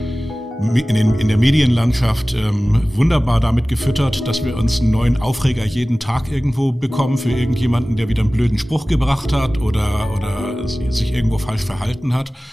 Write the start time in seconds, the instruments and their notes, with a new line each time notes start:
Already playing: fingered electric bass E1, tine electric piano B3 D#4 E4 G#4 D#5
0.30 tine electric piano B4 G#5
0.51 tine electric piano F#5
0.68 tine electric piano G#4 E5
0.89 tine electric piano F#4 D#5
1.04 tine electric piano C#4 E4 F#4
1.09 fingered electric bass F#1, tine electric piano A4 E5
1.88 fingered electric bass B1
2.66 fingered electric bass A1
3.04 fingered electric bass B1
3.26 fingered electric bass A1
3.43 fingered electric bass C#2
3.79 fingered electric bass F#1, tine electric piano C#4 E4 F#4 A4 D#5
4.16 tine electric piano B3 D#4 E4
4.21 tine electric piano G4 D#5
4.27 tine electric piano G#4
4.42 fingered electric bass E1
4.60 fingered electric bass B1
4.99 fingered electric bass G#1
5.38 fingered electric bass F#1
6.15 fingered electric bass E1
6.90 tine electric piano B3 D#4 E4 G#4 D#5
7.27 fingered electric bass F#1, tine electric piano C#4 E4 F#4
7.32 tine electric piano A4 E5
8.09 fingered electric bass B1
8.87 fingered electric bass A1
9.22 fingered electric bass B1, tine electric piano C#4 E4 F#4 A4 E5
9.47 fingered electric bass A1
9.64 fingered electric bass C#2
9.84 tine electric piano A4 F#5
10.02 fingered electric bass F#1, tine electric piano C#5 A5
10.23 tine electric piano A4 F#5
10.38 tine electric piano B3 E4 F#4
10.42 tine electric piano G#4 D#5
10.63 fingered electric bass E1
10.81 fingered electric bass B1
11.19 fingered electric bass G#1
11.58 fingered electric bass F#1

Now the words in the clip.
in, den, in der Medienlandschaft ähm, wunderbar damit gefüttert, dass wir uns einen neuen Aufreger jeden Tag irgendwo bekommen für irgendjemanden, der wieder einen blöden Spruch gebracht hat oder, oder sich irgendwo falsch verhalten hat.